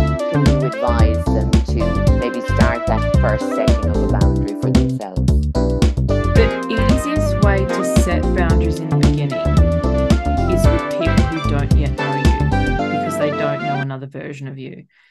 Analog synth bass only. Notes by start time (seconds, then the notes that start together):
Already playing: D2
0.35 D3
0.46 D3
0.88 D2
1.00 E2
1.27 C2
1.68 D2
1.80 F1
1.95 G1
2.07 A1
2.49 G1
2.87 A1
3.14 C2
3.83 E2
3.95 A1
4.10 B1
4.21 C2
4.63 C3
4.75 C3
5.17 C2
5.28 D2
5.55 B1
5.97 C2
6.09 G1
6.24 F1
6.36 G#1
6.78 G1
7.16 G#1
7.43 C2
8.12 D#2
8.23 A#1
8.38 C2
8.50 D2
8.92 D3
9.03 D3
9.45 D2
9.57 E2
9.84 C2
10.26 D2
10.37 F1
10.52 G1
10.64 A1
11.06 G1
11.44 A1
11.71 C2
12.40 D2
12.51 G1
12.67 F1